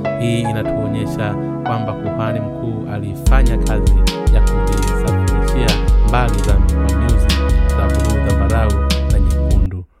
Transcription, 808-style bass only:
\new Staff \with { instrumentName = "808-style bass" } { \clef bass \time 4/4 \key fis \mixolydian \tempo 4 = 149 r1 | r1 | fis,,4. fis,,8 r8 fis,,4.~ | fis,,8 fis,8 fis,,4. fis,,4. |
cis,4. cis,4 cis,4.~ | cis,8 cis,8 cis,4. cis,4 cis,8 | }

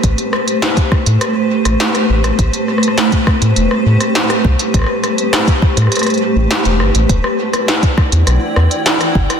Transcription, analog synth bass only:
\new Staff \with { instrumentName = "Analog synth bass" } { \clef bass \time 4/4 \key a \dorian \tempo 4 = 102 a,,16 r4. a,16 r8. a,,16 r8 a,,8 | a,,16 r4. a,16 e,,16 r16 a,16 r8. c,16 r16 | a,,16 r4. a,16 r8. a,,16 r16 e,,16 g,,16 a,,16 | e,,16 r4. e,16 b,,16 r16 e,16 r8. g,,16 r16 | }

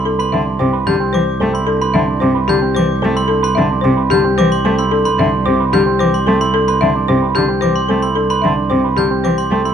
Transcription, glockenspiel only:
\new Staff \with { instrumentName = "Glockenspiel" } { \time 3/4 \key c \major \tempo 4 = 111 r16 c'''16 r4 g'''16 r16 d'''16 r8 c'''16 | r16 c'''16 r4 g'''16 r16 d'''16 r8 c'''16 | r16 c'''16 r4 g'''16 r16 d'''16 c'''16 r16 c'''16 | r16 c'''16 r4 g'''16 r16 d'''16 c'''16 r16 c'''16 |
r16 c'''16 r4 g'''16 r16 d'''16 c'''16 r16 c'''16 | r16 c'''16 r4 g'''16 r16 d'''16 c'''16 r16 c'''16 | }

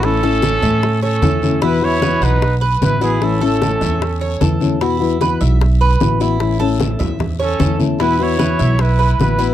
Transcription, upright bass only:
\new Staff \with { instrumentName = "Upright bass" } { \clef bass \time 4/4 \key a \lydian \tempo 4 = 150 a,,4. a,4. e,4~ | e,4. b,,4. a,,4~ | a,,4. e,4. e,4~ | e,4. b,,4. a,,4~ |
a,,4. e,4. e,4~ | e,4. b,,4. a,,4 | }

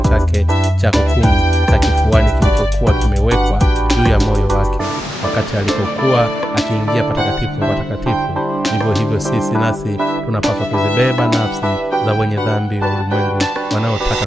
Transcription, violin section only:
\new Staff \with { instrumentName = "Violin section" } { \time 4/4 \key e \minor \tempo 4 = 101 r8. e''16 r8 d''16 e''16 g''8. r16 g''16 r16 e''16 r16 | d''8 r16 g''16 r8 fis''16 r16 g''16 r16 g''16 r4 r16 | r8. d''16 r8 c''16 d''16 d''8. r16 e''16 r16 d''16 r16 | fis''8 r16 e''16 r8 g''16 r8. g''16 r4 r16 |
r8. e''16 r8 d''16 e''16 e''8. r16 fis''16 r16 e''16 r16 | g''8 r16 fis''16 r8 a''16 r16 g''16 r16 a''16 r4 r16 | }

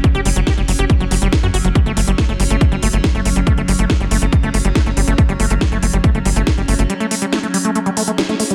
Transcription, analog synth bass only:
\new Staff \with { instrumentName = "Analog synth bass" } { \clef bass \time 4/4 \tempo 4 = 140 r16 fis,,16 fis,,16 fis,,16 r16 fis,,16 fis,,16 fis,,16 r16 fis,,16 fis,,16 fis,,16 r16 fis,16 g,,16 fis,,16 | r16 g,,16 g,,16 g,,16 r16 g,,16 g,,16 g,,16 r16 g,,16 g,,16 g,,16 r16 g,,16 g,,16 g,,16 | r16 g,,16 g,,16 g,,16 r16 g,,16 g,,16 g,,16 r16 g,,16 g,,16 g,,16 r16 g,,16 g,,16 g,,16 | r16 g,,16 g,,16 g,,16 r16 g,,16 g,,16 g,,16 r16 g,,16 g,,16 g,,16 r16 g,,16 g,,16 g,,16 |
r1 | }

